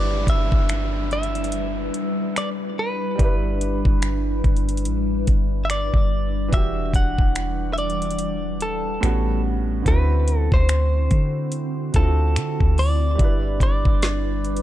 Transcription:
0.00 0.26 G1 loud
0.00 3.13 G3 medium
0.00 6.49 G3 medium
0.00 3.15 D4 medium
0.00 8.99 D4 medium
0.00 3.16 E4 medium
0.00 6.49 E4 medium
0.00 3.18 B4 medium
0.00 6.49 B4 medium
0.00 0.29 D5 loud
0.00 downlifter medium
0.27 0.51 G1 loud
0.27 1.12 E5 loud
0.27 kick loud
0.27 closed hi-hat medium
0.52 1.91 G1 loud
0.52 kick loud
0.69 finger snap loud
0.69 closed hi-hat medium
1.11 2.37 E5 loud
1.11 closed hi-hat soft
1.23 closed hi-hat soft
1.35 closed hi-hat soft
1.44 closed hi-hat medium
1.52 closed hi-hat medium
1.94 closed hi-hat medium
2.36 2.49 D5 loud
2.36 finger snap loud
2.36 closed hi-hat medium
2.79 4.41 B4 medium
3.15 6.47 G3 medium
3.15 6.48 D4 medium
3.15 kick loud
3.19 3.83 G1 loud
3.19 6.50 E4 medium
3.19 closed hi-hat medium
3.24 6.51 B4 medium
3.61 closed hi-hat medium
3.85 4.42 G1 loud
3.85 kick loud
4.02 finger snap loud
4.02 closed hi-hat medium
4.44 4.88 G1 loud
4.44 kick medium
4.44 closed hi-hat soft
4.57 closed hi-hat soft
4.69 closed hi-hat soft
4.77 closed hi-hat medium
4.85 5.26 A1 loud
4.85 closed hi-hat medium
5.27 5.91 G1 loud
5.27 kick medium
5.27 closed hi-hat medium
5.65 5.70 E5 medium
5.70 6.49 D5 loud
5.70 finger snap loud
5.70 closed hi-hat medium
5.94 6.50 G1 loud
5.94 kick medium
6.48 8.97 E3 medium
6.48 8.98 D4 medium
6.53 6.93 E1 loud
6.53 9.00 E3 medium
6.53 9.83 G3 medium
6.53 8.99 F#4 medium
6.53 6.95 E5 loud
6.53 9.00 F#5 medium
6.53 kick loud
6.53 closed hi-hat medium
6.57 9.01 G4 medium
6.94 7.17 E1 loud
6.94 7.73 F#5 loud
6.94 kick loud
6.94 closed hi-hat medium
7.19 8.99 E1 loud
7.19 kick loud
7.35 finger snap loud
7.35 closed hi-hat medium
7.73 7.78 E5 medium
7.78 8.64 D5 loud
7.78 closed hi-hat soft
7.90 closed hi-hat soft
8.02 closed hi-hat soft
8.11 closed hi-hat medium
8.19 closed hi-hat medium
8.61 9.41 A4 medium
8.61 closed hi-hat medium
9.01 9.83 A1 loud
9.01 9.85 A2 medium
9.01 9.86 G3 medium
9.01 9.86 B3 medium
9.01 9.87 C#4 medium
9.01 finger snap loud
9.01 closed hi-hat medium
9.05 9.87 F#4 medium
9.82 10.49 D2 loud
9.82 11.88 D3 medium
9.82 13.16 D3 medium
9.82 11.90 C4 medium
9.82 13.16 C4 medium
9.82 14.62 E4 medium
9.82 13.16 F#4 medium
9.82 kick loud
9.82 closed hi-hat medium
9.88 11.91 E4 medium
9.88 11.93 F#4 medium
9.88 10.39 B4 loud
10.28 closed hi-hat medium
10.39 10.53 A4 loud
10.52 11.09 D2 loud
10.52 11.96 C5 medium
10.52 kick loud
10.69 finger snap loud
10.69 closed hi-hat medium
11.11 11.91 D3 loud
11.11 kick medium
11.11 closed hi-hat medium
11.52 closed hi-hat medium
11.92 12.38 D2 loud
11.92 13.18 D3 medium
11.92 13.19 C4 soft
11.92 13.19 E4 soft
11.92 12.81 A4 medium
11.92 kick loud
11.92 closed hi-hat medium
11.97 12.03 F4 soft
12.03 13.24 F#4 medium
12.36 12.59 D3 loud
12.36 finger snap loud
12.36 closed hi-hat medium
12.60 13.17 D2 medium
12.60 kick medium
12.78 13.62 D5 loud
12.78 open hi-hat medium
13.15 14.62 G3 medium
13.15 14.62 D4 medium
13.15 14.62 B4 medium
13.19 13.59 G1 loud
13.19 14.62 G3 medium
13.19 14.62 E4 medium
13.19 kick loud
13.19 closed hi-hat medium
13.24 14.62 B4 medium
13.60 13.84 G1 loud
13.60 14.62 D5 medium
13.60 kick loud
13.60 closed hi-hat medium
13.85 14.62 G1 loud
13.85 kick loud
14.02 snare loud
14.02 closed hi-hat medium
14.44 closed hi-hat soft
14.57 closed hi-hat soft

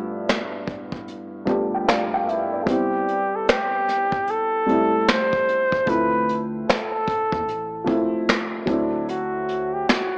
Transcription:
0.00 0.62 G2 medium
0.00 0.62 F3 medium
0.00 0.62 A3 medium
0.00 0.63 B3 medium
0.00 0.63 D4 medium
0.00 0.63 E4 medium
0.00 2.69 F#4 medium
0.29 finger snap medium
0.29 snare loud
0.29 closed hi-hat medium
0.68 kick medium
0.68 closed hi-hat medium
0.92 kick medium
1.08 closed hi-hat medium
1.46 2.32 G2 medium
1.46 2.32 F3 medium
1.46 2.33 A3 medium
1.46 2.33 B3 medium
1.46 2.33 D4 medium
1.46 2.34 G4 medium
1.46 1.71 A5 medium
1.46 kick medium
1.46 closed hi-hat soft
1.75 1.87 G5 medium
1.88 2.12 D5 medium
1.88 2.11 F5 medium
1.88 finger snap medium
1.88 snare loud
1.88 closed hi-hat medium
2.14 2.27 F5 medium
2.14 2.27 G5 medium
2.27 2.65 E4 medium
2.27 2.65 E5 medium
2.27 closed hi-hat medium
2.53 2.91 D5 medium
2.63 3.81 G3 medium
2.63 3.82 B3 medium
2.63 2.71 A4 medium
2.63 kick loud
2.68 3.82 C4 medium
2.68 3.83 E4 medium
2.68 3.37 G4 medium
2.68 closed hi-hat medium
3.08 closed hi-hat medium
3.36 3.49 A4 medium
3.49 4.32 G4 loud
3.49 finger snap medium
3.49 snare loud
3.49 closed hi-hat medium
3.89 snare soft
3.89 closed hi-hat medium
4.12 kick loud
4.27 5.09 A4 loud
4.27 closed hi-hat medium
4.66 5.52 G3 medium
4.66 5.53 A3 medium
4.66 5.54 C4 medium
4.66 closed hi-hat medium
4.70 5.54 E4 medium
5.08 5.91 C5 loud
5.08 finger snap medium
5.08 snare loud
5.08 closed hi-hat medium
5.33 kick medium
5.49 closed hi-hat medium
5.72 kick medium
5.86 6.63 D2 loud
5.86 7.01 F3 medium
5.86 7.02 A3 medium
5.86 7.02 C4 medium
5.86 7.03 E4 medium
5.86 6.45 B4 loud
5.86 kick loud
5.86 closed hi-hat medium
6.29 closed hi-hat medium
6.69 8.24 A4 loud
6.69 finger snap medium
6.69 snare loud
6.69 closed hi-hat medium
7.08 kick loud
7.08 closed hi-hat medium
7.32 7.48 E2 loud
7.32 kick loud
7.48 7.85 A1 loud
7.48 closed hi-hat medium
7.84 8.66 F3 medium
7.84 8.65 A3 medium
7.84 8.67 C4 medium
7.84 8.68 E4 loud
7.84 kick medium
7.89 closed hi-hat medium
8.29 finger snap medium
8.29 snare loud
8.29 closed hi-hat medium
8.66 9.83 D2 medium
8.66 9.97 F#3 medium
8.66 9.97 A3 medium
8.66 9.98 C4 medium
8.66 9.11 D4 medium
8.66 9.99 E4 medium
8.66 kick loud
8.66 closed hi-hat medium
9.09 9.75 F#4 medium
9.09 closed hi-hat medium
9.48 closed hi-hat medium
9.74 9.90 G4 medium
9.89 10.18 F#4 medium
9.89 finger snap medium
9.89 snare loud
9.89 closed hi-hat medium

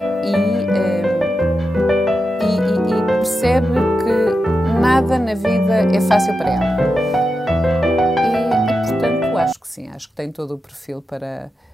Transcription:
0.00 0.31 G3 soft
0.00 0.31 B3 soft
0.00 0.31 D4 soft
0.00 0.34 E5 medium
0.34 0.69 G2 soft
0.34 0.69 D5 medium
0.68 1.36 G3 soft
0.68 1.36 B3 soft
0.68 1.36 D4 soft
0.68 1.05 B4 medium
1.04 1.22 C5 medium
1.21 1.39 D5 medium
1.39 1.74 E2 medium
1.39 1.74 C5 medium
1.75 2.40 G3 soft
1.75 2.40 B3 soft
1.75 2.41 G4 soft
1.75 1.92 B4 medium
1.89 2.08 D5 medium
2.07 2.42 E5 medium
2.41 2.75 F#2 soft
2.41 2.58 D#5 medium
2.58 2.92 B4 medium
2.76 3.39 A3 soft
2.76 3.39 D#4 soft
2.76 3.39 F#4 soft
2.91 3.09 A4 medium
3.08 3.42 C5 medium
3.42 3.76 E2 medium
3.42 3.76 B4 medium
3.76 4.42 G3 soft
3.76 4.42 E4 soft
3.76 4.25 G4 soft
3.76 4.11 A4 medium
4.10 4.28 B4 medium
4.27 4.45 G4 medium
4.44 4.78 E2 medium
4.44 4.78 A4 medium
4.76 5.42 G3 soft
4.76 5.43 E4 soft
4.76 5.11 G4 medium
5.45 5.78 F#2 medium
5.45 5.79 D5 medium
5.78 6.42 F#3 soft
5.78 6.42 C4 soft
5.78 6.43 A4 soft
5.78 6.12 C5 medium
6.11 6.45 G5 medium
6.44 6.79 B1 medium
6.44 6.62 F#5 medium
6.61 6.79 E5 medium
6.78 7.44 D3 soft
6.78 7.45 B3 soft
6.78 7.45 A4 soft
6.78 6.97 C5 medium
6.96 7.14 D5 medium
7.14 7.48 F#5 medium
7.47 7.82 E2 medium
7.47 7.65 E5 medium
7.64 7.82 C5 medium
7.83 8.49 E3 soft
7.83 8.49 B3 soft
7.83 8.49 G4 soft
7.83 8.00 D5 medium
7.98 8.17 F#5 medium
8.17 8.35 G5 medium
8.34 8.52 E5 medium
8.51 8.86 A2 medium
8.51 8.69 F#5 medium
8.68 9.04 E5 medium
8.87 9.53 E3 soft
8.87 9.53 C4 soft
8.87 9.53 G4 soft
9.04 9.22 D5 medium
9.22 9.40 E5 medium
9.39 9.53 F#5 medium

